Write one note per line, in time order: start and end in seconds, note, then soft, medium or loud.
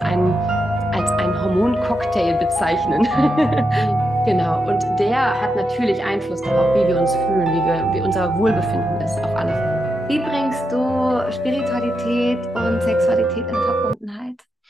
0.00 3.16 G#1 soft
0.00 0.75 B3 soft
0.00 1.75 B4 soft
0.00 1.01 F5 medium
0.26 3.16 D#2 soft
0.49 2.83 G#3 soft
0.49 3.16 F5 medium
0.49 3.16 F6 medium
0.76 2.56 B3 soft
0.99 1.51 F4 soft
0.99 3.16 D#5 soft
0.99 2.03 D#5 soft
0.99 3.16 D#6 medium
1.27 2.02 G#4 soft
1.52 2.28 F4 soft
1.76 5.08 B4 soft
2.00 3.17 G#4 soft
2.00 3.16 C#5 soft
2.00 2.57 F5 soft
2.00 3.92 C#6 medium
2.29 3.17 F4 soft
2.56 3.98 B3 soft
2.56 3.13 G#5 soft
2.84 3.17 G#3 soft
3.11 6.50 D2 soft
3.11 6.49 D5 soft
3.11 5.91 F#5 soft
3.11 6.49 D6 medium
3.42 6.50 A2 soft
3.72 6.50 A3 soft
3.99 6.17 B3 soft
4.28 5.90 E4 soft
4.55 5.63 F#4 soft
4.83 5.35 A4 soft
5.10 5.34 B4 soft
5.34 6.49 A4 soft
5.34 9.25 B4 soft
5.34 9.24 B5 medium
5.64 6.49 F#4 soft
5.91 6.79 E4 soft
6.18 10.08 B3 soft
6.43 8.54 C2 soft
6.43 8.53 C5 medium
6.43 6.93 E5 soft
6.43 8.53 C6 medium
6.80 7.47 E4 soft
6.96 8.50 G5 soft
7.14 7.72 F#4 soft
7.46 8.14 E4 soft
7.46 8.54 A4 medium
7.46 9.19 A5 medium
7.82 8.54 G2 soft
8.15 8.53 E4 soft
8.46 9.53 G#1 soft
8.46 9.16 G#4 soft
8.46 9.02 F5 medium
8.46 9.52 G#5 medium
8.82 9.54 F3 soft
9.00 10.55 E5 medium
9.16 9.54 D#4 soft
9.16 9.54 G#4 soft
9.48 12.64 B1 soft
9.48 12.64 F#4 soft
9.48 12.63 F#5 medium
9.84 10.51 C#4 soft
10.18 10.78 D4 soft
10.24 13.93 A4 soft
10.24 13.93 A5 medium
10.52 11.24 C#4 soft
10.52 12.61 D5 medium
10.88 12.64 F#2 soft
11.25 11.93 C#4 soft
11.59 12.25 B3 soft
11.59 13.93 E5 medium
11.59 13.26 E6 medium
11.95 12.50 C#4 soft
12.27 12.63 B3 soft
12.56 13.93 F2 soft
12.56 13.93 F5 medium
12.56 13.93 F6 medium
12.61 13.29 C5 medium
12.90 13.54 C4 soft
13.23 13.80 D4 soft
13.53 13.93 C4 soft
13.53 13.93 D5 medium
13.53 13.93 D6 medium
13.58 13.93 B4 soft
13.89 13.93 C3 soft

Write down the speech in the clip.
einen als ein Hormoncocktail bezeichnen. Mhm. genau. Und der hat natürlich Einfluss darauf, wie wir uns fühlen, wie wir, wie unser Wohlbefinden ist, auf alle Fälle. Wie bringst du Spiritualität und Sexualität in Verbundenheit?